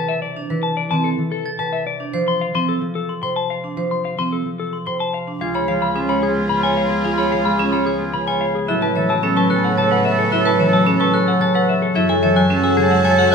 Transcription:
Already playing: C3 E3 B4 A5
0.09 E5
0.22 D5
0.36 D4
0.50 E3 B4
0.63 A5
0.77 D5
0.91 E3 C4 A5
1.04 A4
1.18 E3
1.32 A4
1.46 A6
1.59 C3 B4 A5
1.73 E5
1.87 D5
2.00 D4
2.13 F3 C5
2.28 C6
2.41 F5
2.54 F3 C4 C6
2.69 A4
2.81 F3
2.95 A4
3.09 C6
3.22 C3 C5 C6
3.36 A5
3.50 F5
3.64 D4
3.77 F3 C5
3.91 C6
4.05 F5
4.18 F3 C4 C6
4.33 A4
4.45 F3
4.60 A4
4.73 C6
4.86 C3 C5 C6
5.00 A5
5.14 F5
5.28 D4
5.41 C#2 G#3 F4 G#4 F5 G#6
5.55 C#5 B5
5.68 F3 F4 F5
5.82 G#3 B5 F6
5.95 C#4 F4 G#4
6.09 G#3 C#5 B5
6.23 F4 G#4 G#6
6.36 B3
6.49 C#3 B5
6.55 F4
6.63 C#5 G#5
6.77 F5
6.83 F4
6.90 G#4
7.04 G#3 F4 F5 G#6
7.12 F4
7.18 C#5 B5
7.32 F3 F5
7.40 F4
7.45 G#3 B5 F6
7.59 C#4 G#4
7.69 G#3 F4 B5
7.73 C#5
7.86 G#4 G#6
7.97 B3 F4
8.13 C#3 B5
8.26 F4 C#5 G#5
8.41 F5
8.55 G#4
8.68 A2 F#3 C#4 E4 A4 B4 E5 F#6
8.82 B4 A5
8.96 E3 A4 C#5 E5
9.09 F#3 A5 E6
9.23 B3 C#4 A4
9.36 F#3 B4 A5 C#6
9.50 C#3 A4 F#6
9.64 A3 F#5
9.77 C#3 C#5 A5 A6
9.82 A4
9.91 B4 F#5
10.05 E5
10.10 A4
10.19 A4
10.32 F#3 E4 E5 F#6
10.39 A4
10.45 B4 A5
10.59 E3 C#5 E5
10.68 A4
10.73 F#3 A5 E6
10.87 B3 C#4 A4
10.96 A4 B4 C#6
11.01 F#3 A5
11.14 C#3 A4 F#6
11.25 A3 A4 F#5
11.41 C#3 C#5 A5 A6
11.54 A4 B4 F#5
11.69 E5
11.82 A4
11.95 F#2 F#3 E4 F#4 A4 E5 A5 G#6
12.09 G#3 A4 G#5
12.22 E3 A4 C#5 E5
12.36 F#3 G#5 F#6
12.50 A3 C#4 G#4 A4
12.63 F#3 A4 G#5 E6
12.77 C#3 G#4 G#6
12.81 A4
12.90 G#3 F#5
13.04 C#3 C#5 G#5 A6
13.10 A4
13.18 A4 F#5
13.31 F#6

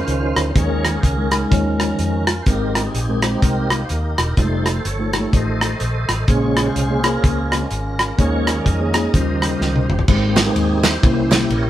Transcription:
Already playing: C#3 D#3 F3 C#4 D#4 F4 C5
0.08 C#2, closed hi-hat
0.36 D2, cross-stick, closed hi-hat
0.51 C5
0.55 D#2 D#3 F3 G#3 A#3 C#4 D#4 G#4 A#4 C#5, kick, closed hi-hat
0.85 cross-stick, closed hi-hat
1.00 C#2 C5, kick
1.04 C#4 A#4, closed hi-hat
1.17 G#3 C#4 D#4 A#4
1.31 G#3 C#4 D#4 A#4, cross-stick, closed hi-hat
1.50 D#2 D#3 F3 G#3 C#4 D#4 F4 C#5, kick, closed hi-hat
1.80 cross-stick, closed hi-hat
1.99 F2, closed hi-hat
2.27 F4, cross-stick, closed hi-hat
2.42 C3 G#3 A#3 C5
2.46 G#1 G#2 G#3 A#3 C4 D#4 G4 A#4, kick, closed hi-hat
2.75 cross-stick, closed hi-hat
2.86 C4 D#4 G#4
2.94 A#1, closed hi-hat
3.09 G#3 C4 G4 A#4
3.22 G#3 C4 G4 C5, cross-stick, closed hi-hat
3.42 C2 D#4 G4 A#4, kick, closed hi-hat
3.70 cross-stick, closed hi-hat
3.85 C5
3.89 D#2 D#4 G4 A#4, closed hi-hat
4.18 E1, cross-stick, closed hi-hat
4.37 F1 C3 D#3 F3 G3 G#3 A3 D#4 F4 A4 C5, kick, closed hi-hat
4.43 A3
4.66 cross-stick, closed hi-hat
4.85 G1 A4 C#5, closed hi-hat
4.99 A3 D#4 F4 C5
5.13 G3 D#4 F4 G4, cross-stick, closed hi-hat
5.19 A3
5.33 A1 A4 C5 D#5, kick, closed hi-hat
5.61 cross-stick, closed hi-hat
5.80 A#1, closed hi-hat
6.09 A1 D#5, cross-stick, closed hi-hat
6.28 A#1 A#2 C#3 G#3 A#3 C#4 F4 G#4 C5 C#5, kick, closed hi-hat
6.57 cross-stick, closed hi-hat
6.66 F4 G#4 C5
6.76 C2, closed hi-hat
6.90 A#3 C#4 G#4 C5
7.04 A#3 C#4 F4 G#4 A#4 C5, cross-stick, closed hi-hat
7.24 C#2, kick, closed hi-hat
7.51 C#3 G#3 C4, cross-stick, closed hi-hat
7.71 G#1, closed hi-hat
7.99 cross-stick, closed hi-hat
8.18 D#2 D#3 F3 G#3 A#3 C#4 D#4 G#4 A#4 C#5, kick, closed hi-hat
8.47 cross-stick, closed hi-hat
8.61 D5
8.66 F2 D#4 A#4 D#5, kick, closed hi-hat
8.80 A#3 D#4 G#4 C#5
8.94 A#3 D#4 G#4 C#5, cross-stick, closed hi-hat
9.14 D#2 C#3 D#3 F3 G3 C#4 F4 G4 C5, kick, closed hi-hat
9.42 cross-stick, closed hi-hat
9.61 C#2, snare
9.76 high tom
9.89 G1, mid tom
9.99 floor tom
10.08 G#1 G#2 G#3 A#3 C4 D#4 G4 C5, kick, crash
10.37 C4 D#4 G#4, snare, clap, ride
10.46 G#3 D#4 G4 B4
10.53 D#2 C5, ride
10.83 E4 G4 C5, snare, clap, ride
11.02 C2 C3 E3 A#3 C#4 E4 C5, kick, ride
11.32 snare, clap, ride
11.50 A#1 E4 A#4 C#5, ride

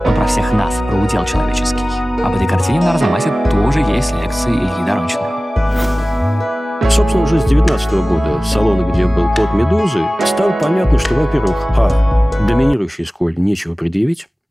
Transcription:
Already playing: C#4 E4
0.05 F#1 F#3 B3 D#4 A#4 F#5 A#5 D#6
0.49 B3
0.70 A#1
0.91 A#4
1.33 F#1 D#4
1.75 B3
2.18 A#4
2.39 F#2
2.60 C#4
2.71 F#1
2.81 D#4
3.01 G#3 E4 F#4 D5 E5 G#5 D6
3.45 G#1 G#3 B4
3.87 D4
4.29 B4
4.71 E4
5.14 D4
5.56 G#1 B4
5.98 E4
6.20 G#2
6.40 B4
6.81 A1 A3 E4 G#4 C#5 C#6, kick
7.25 C#4
7.46 A1, kick
7.67 F#4, finger snap
7.88 G#4
8.09 C#2 E4
8.31 A1, kick
8.52 C#4
8.93 A1 G#4, kick
9.36 E4, finger snap
9.57 E2
9.79 G#4
10.19 G#3 E4 F#4 B4 C#5, closed hi-hat
10.63 C#4, closed hi-hat
10.84 G#1, kick
11.04 B4, finger snap, closed hi-hat
11.47 E4, closed hi-hat
11.69 G#1, kick
11.90 G#1 C#4, kick, closed hi-hat
12.11 G#1, kick
12.32 B4, closed hi-hat

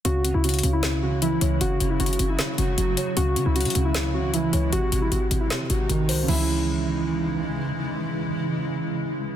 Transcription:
0.05 C#2 C#3 E3 G#3 E4 F#4, closed hi-hat
0.24 C#3, closed hi-hat
0.34 C#2 E4
0.44 C#3 F#4, closed hi-hat
0.49 closed hi-hat
0.54 closed hi-hat
0.59 closed hi-hat
0.63 C#2 C#3, closed hi-hat
0.73 E4
0.83 C#3, snare, closed hi-hat
1.03 C#3 F#4
1.22 E3 E4, closed hi-hat
1.41 C#2 C#5, closed hi-hat
1.61 F#1 C#3 F#3 A3 F#4, closed hi-hat
1.80 F#1 C#3, closed hi-hat
1.90 E4
2.00 F#1 C#3 F#4, closed hi-hat
2.06 closed hi-hat
2.13 closed hi-hat
2.19 F#1 C#3, closed hi-hat
2.29 E4
2.39 C#3, snare, closed hi-hat
2.58 F#1 C#3 F#4, closed hi-hat
2.78 F#1 F#3, closed hi-hat
2.97 C#5, closed hi-hat
3.16 C#2 C#3 E3 G#3 E4 F#4, closed hi-hat
3.36 C#3, closed hi-hat
3.46 C#2 E4
3.56 C#3 F#4, closed hi-hat
3.61 closed hi-hat
3.65 C#3, closed hi-hat
3.70 closed hi-hat
3.75 C#2 C#3, closed hi-hat
3.85 E4
3.94 C#3, snare, closed hi-hat
4.14 C#3 F#4
4.34 E3 E4, closed hi-hat
4.53 C#2 C#5, closed hi-hat
4.72 G#1 C3 D#3 D#4 F#4, closed hi-hat
4.92 G#1 C3, closed hi-hat
5.02 E4
5.11 G#1 C3 F#4, closed hi-hat
5.31 G#1 C3, closed hi-hat
5.41 E4
5.50 C3, snare, closed hi-hat
5.70 G#1 C3 F#4, closed hi-hat
5.89 G#1 D#3, closed hi-hat
6.09 C2 C5, open hi-hat
6.22 C#3
6.26 C#2 C#3 E3 G#3 E4, crash
6.34 C#4

